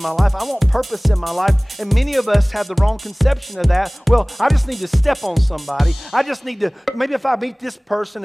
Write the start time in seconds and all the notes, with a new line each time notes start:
0.08 closed hi-hat, cabasa
0.19 kick, closed hi-hat, cabasa
0.29 closed hi-hat, cabasa
0.40 open hi-hat, cabasa
0.51 closed hi-hat, cabasa
0.61 kick, closed hi-hat, cabasa
0.72 closed hi-hat, cabasa
0.83 open hi-hat, cabasa
0.94 closed hi-hat, cabasa
1.05 kick, closed hi-hat, cabasa
1.16 closed hi-hat, cabasa
1.26 open hi-hat, cabasa
1.37 closed hi-hat, cabasa
1.48 kick, closed hi-hat, cabasa
1.59 closed hi-hat, cabasa
1.70 open hi-hat, cabasa
1.80 closed hi-hat, cabasa
1.91 kick, closed hi-hat, cabasa
2.02 closed hi-hat, cabasa
2.13 open hi-hat, cabasa
2.24 closed hi-hat, cabasa
2.34 kick, closed hi-hat
2.45 closed hi-hat
2.56 open hi-hat
2.67 closed hi-hat
2.78 kick, closed hi-hat
2.88 closed hi-hat
2.99 open hi-hat
3.10 closed hi-hat
3.21 kick, closed hi-hat
3.32 closed hi-hat
3.42 open hi-hat
3.53 closed hi-hat
3.64 kick, closed hi-hat
3.75 closed hi-hat
3.85 open hi-hat
3.96 closed hi-hat
4.07 kick, closed hi-hat
4.18 closed hi-hat
4.29 open hi-hat
4.39 closed hi-hat
4.50 kick, closed hi-hat
4.61 closed hi-hat
4.72 open hi-hat
4.83 closed hi-hat
4.93 kick, closed hi-hat
5.04 closed hi-hat
5.15 open hi-hat
5.26 closed hi-hat
5.37 kick, closed hi-hat
5.47 closed hi-hat
5.58 open hi-hat
5.69 closed hi-hat
5.80 kick, crash
6.88 cross-stick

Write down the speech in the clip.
my life. I want purpose in my life. And many of us have the wrong conception of that. Well, I just need to step on somebody. I just need to, maybe if I meet this person